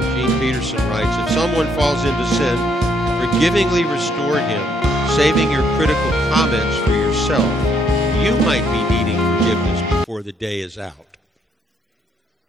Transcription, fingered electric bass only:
Already playing: C2
0.78 A#1
1.28 A#1
1.81 A#1
2.82 A#1
3.31 A#1
4.84 C#2
5.34 C#2
5.85 C#2
6.87 C2
7.37 C2
7.88 C2
8.90 F2
9.39 F2
9.91 F2

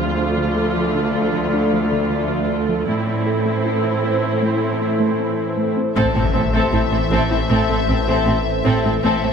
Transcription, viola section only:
Already playing: A3 F4
2.88 C4 E4
5.96 C4
6.16 C4
6.34 C4
6.54 C4
6.74 C4
6.92 C4
7.11 C4
7.30 C4
7.50 C4
7.69 C4
7.88 C4
8.07 C4
8.26 C4
8.65 C4
8.85 C4
9.03 C4
9.22 C4

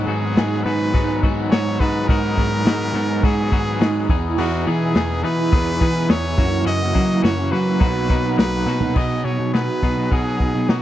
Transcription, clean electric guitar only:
0.07 F#3 B3 D#4 F#4
0.36 F#3 B3 D#4 F#4
0.66 F#3 B3 D#4 F#4
0.94 F#3 B3 D#4 F#4
1.23 F#3 B3 D#4 F#4
1.51 F#3 B3 D#4 F#4
1.80 F#3 B3 D#4 F#4
2.09 F#3 B3 D#4 F#4
2.37 F#3 B3 D#4 F#4
2.66 F#3 B3 D#4 F#4
2.93 F#3 B3 D#4 F#4
3.23 F#3 B3 D#4 F#4
3.51 F#3 B3 D#4 F#4
3.80 F#3 B3 D#4 F#4
4.09 E3 B3 D#4 G#4
4.38 E3 B3 D#4 G#4
4.66 E3 B3 D#4 G#4
4.95 E3 B3 D#4 G#4
5.23 E3 B3 D#4 G#4
5.52 E3 B3 D#4 G#4
5.81 E3 B3 D#4 G#4
6.08 E3 B3 D#4 G#4
6.37 E3 A#3 C#4 F#4
6.65 E3 A#3 C#4 F#4
6.93 E3 A#3 C#4 F#4
7.22 E3 A#3 C#4 F#4
7.51 E3 A#3 C#4 F#4
7.79 F#3 A#3 D#4 F#4
8.09 F#3 A#3 D#4 F#4
8.37 F#3 A#3 D#4 F#4
8.66 F#3 A#3 D#4 F#4
8.94 F#3 B3 D#4 G#4
9.53 F#3 B3 D#4 G#4
9.82 F#3 B3 D#4 G#4
10.11 F#3 B3 D#4 G#4
10.68 F#3 B3 D#4 G#4

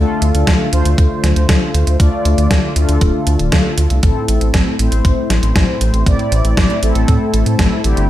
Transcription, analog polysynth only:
Already playing: D3 A3 D4 F4 A4
0.73 D3 A3 D4 F4 C5
2.00 D3 A3 D4 F4 D5
2.76 D3 A3 D4 F4 A4
4.03 A2 A3 C4 E4 A4
4.79 A2 A3 C4 E4 C5
6.06 A2 A3 C4 E4 D5
6.83 A2 A3 C4 E4 A4
7.84 D3 A3 C4 E4 G4

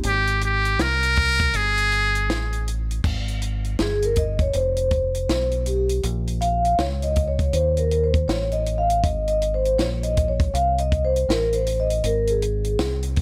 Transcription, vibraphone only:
3.81 G#4
4.05 A#4
4.18 D#5
4.41 C#5
4.55 C5
5.67 G4
6.41 F5
6.79 C#5
7.03 D#5
7.28 C#5
7.54 C5
7.78 A#4
8.04 C5
8.28 C#5
8.52 D#5
8.78 F5
9.04 D#5
9.28 D#5
9.54 C5
9.79 C#5
10.03 D#5
10.28 C#5
10.54 F5
10.79 D#5
11.05 C5
11.29 A#4
11.54 C5
11.80 D#5
12.06 A#4
12.30 G#4

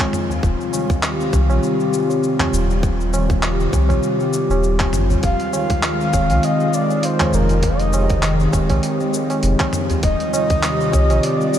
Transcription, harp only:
Already playing: D#3 G#3 C4 F4
0.00 F3
0.30 F4
0.44 F3
0.74 D#3
1.03 G3
1.20 C4
1.34 G3
1.50 F4
1.80 G3
2.40 F3
2.70 F4
2.83 F3
3.14 D#3
3.43 G3
3.60 C4
3.74 G3
3.90 F4
4.21 G3
4.80 F3
5.11 F4
5.24 F3
5.54 D#3
5.83 G#3
6.00 C4
6.13 G#3
6.30 F4
6.60 G#3
7.21 F3
7.50 F4
7.63 F3
7.94 D#3
8.23 G#3
8.40 C4
8.54 G#3
8.70 F4
9.00 G#3
9.60 F3
9.90 F4
10.03 F3
10.33 D#3
10.63 G3
10.79 C4
10.93 G3
11.10 F4
11.40 G3

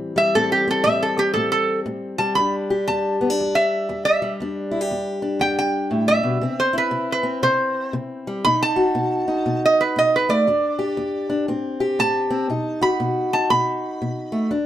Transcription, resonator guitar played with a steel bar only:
0.18 E5
0.35 A4
0.52 G4
0.71 A4
0.84 E5
1.03 A4
1.19 G4
1.34 A4
1.52 A4
2.18 A5
2.35 B5
2.88 A5
3.55 E5
4.05 E5
5.41 G5
5.59 G5
6.08 E5
6.60 C5
6.78 B4
7.12 B4
7.43 C5
8.45 B5
8.63 A5
9.66 D#5
9.81 B4
9.99 D#5
10.16 B4
10.30 D5
12.00 A5
12.82 B5
13.33 A5
13.50 B5

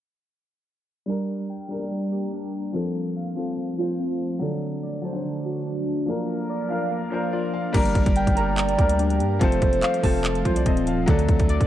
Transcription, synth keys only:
1.07 G3
1.50 G5
1.70 A#5
1.91 G3
2.12 G4
2.33 D4
2.74 F3
3.16 F5
3.37 A5
3.58 F3
3.79 F4
4.00 C4
4.41 D3
4.83 D5
5.04 A5
5.24 D3
5.45 F#4
5.66 D4
6.08 A#3
6.49 D5
6.70 F5
6.91 A#3
7.11 A#4
7.33 F4
7.74 G3
8.16 G5
8.37 A#5
8.57 G3
8.78 G4
8.99 D4
9.41 F3
9.83 F5
10.04 A5
10.24 F3
10.45 F4
10.66 C4
11.08 D3
11.49 D5

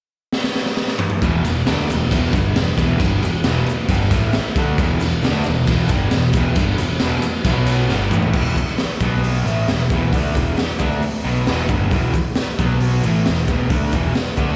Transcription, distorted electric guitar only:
1.22 E2 B2 E3
1.45 E2 B2
1.66 D3 A3 D4
1.89 E2 B2
2.11 E2 B2 E3
2.33 G2 D3 G3
2.58 E2 B2
2.78 E2 B2 E3
3.00 G2 D3 G3
3.23 E2 B2
3.44 E2 B2 E3
3.66 muted distorted electric guitar stroke
3.89 G2 D3 G3
4.11 A2 E3 A3
4.35 muted distorted electric guitar stroke
4.57 D3 A3 D4
4.79 E2 B2 E3
5.01 E2 B2
5.23 D3 A3 D4
5.46 E2 B2
5.67 E2 B2 E3
5.90 G2 D3 G3
6.13 E2 B2
6.35 E2 B2 E3
6.57 G2 D3 G3
6.79 E2 B2
7.01 E2 B2 E3
7.23 muted distorted electric guitar stroke
7.45 B2 F#3 B3
7.90 G2 D3 G3
8.13 A2 E3 A3
8.35 E2 B2 E3
8.58 muted distorted electric guitar stroke
8.79 muted distorted electric guitar stroke
9.02 B2 F#3 B3
9.46 A2 E3 A3
9.69 E2 B2
9.91 E2 B2 E3
10.13 D3 A3 D4
10.35 E2 B2 E3
10.58 muted distorted electric guitar stroke
10.79 D3 A3 D4
11.02 muted distorted electric guitar stroke
11.24 B2 F#3 B3
11.45 E2 B2 E3
11.69 G2 D3 G3
11.91 E2 B2 E3
12.15 muted distorted electric guitar stroke
12.36 muted distorted electric guitar stroke
12.59 B2 F#3 B3
13.04 A2 E3 A3
13.26 E2 B2
13.48 E2 B2 E3
13.70 D3 A3 D4
13.93 E2 B2 E3
14.16 muted distorted electric guitar stroke
14.37 D3 A3 D4

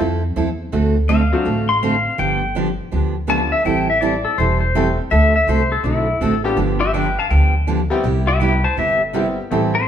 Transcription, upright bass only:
0.00 F2
0.36 E2
0.73 D2
1.46 A1
2.19 G1
2.92 D2
3.65 A1
4.38 E1
5.12 D2
5.47 C2
5.84 B1
6.21 A1
6.57 G1
7.30 D2
8.04 C2
8.78 G1
9.51 A1

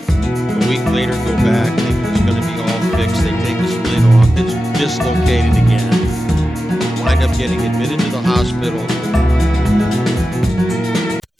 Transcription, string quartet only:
0.08 C#3 B3 E4
2.15 F#3 A#4
4.22 D#3 C#4 F#4
6.29 A#3
8.35 C#3 B3 E4
10.42 F#3 E4 A#4

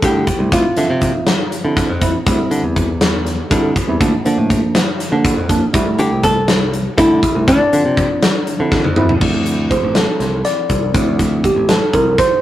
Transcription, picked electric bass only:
0.02 D3
0.39 C2
0.52 D2
0.77 D3
0.90 C3
1.65 D3
1.90 F2
2.27 D2
2.51 D3
2.63 E2
3.51 D3
3.88 E2
4.00 D2
4.26 D3
4.38 A2
5.12 D3
5.36 F2
5.74 D2
5.99 D3
6.12 C2
6.98 D3
7.35 C2
7.48 D2
7.73 D3
7.85 C3
8.60 D3
8.84 F2
9.21 D2
9.83 A1
10.20 C2
10.69 C2
10.94 D2
11.56 A1
11.94 C2

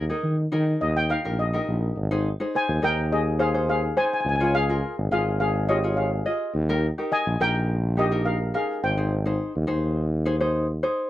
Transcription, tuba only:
Already playing: D#2
0.23 D#3
0.53 D#3
0.81 D#2
1.26 A#1
1.68 A#1
1.97 G#1
2.68 D#2
2.82 D#2
4.25 C#2
4.97 G#1
5.11 G#1
6.54 D#2
7.26 A#1
7.40 A#1
8.83 G#1
9.55 D#2
9.69 D#2

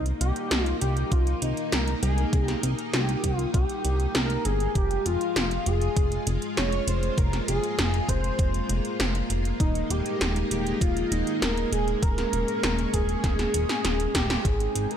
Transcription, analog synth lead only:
0.21 G4
0.65 F4
0.81 G4
1.12 F4
1.42 D#4
1.72 A#4
2.02 G#4
2.43 G4
2.94 G4
3.38 F4
3.54 G4
4.15 A#4
4.45 G#4
4.76 G4
5.06 F4
5.67 G#4
6.57 C#5
6.88 C5
7.18 A#4
7.48 G#4
8.09 C5
9.60 D#4
9.91 G4
10.51 G4
10.82 F4
11.12 D#4
11.42 A#4
11.72 G#4
12.02 A#4
12.93 G#4
14.15 G4
14.45 G#4
14.91 A#4

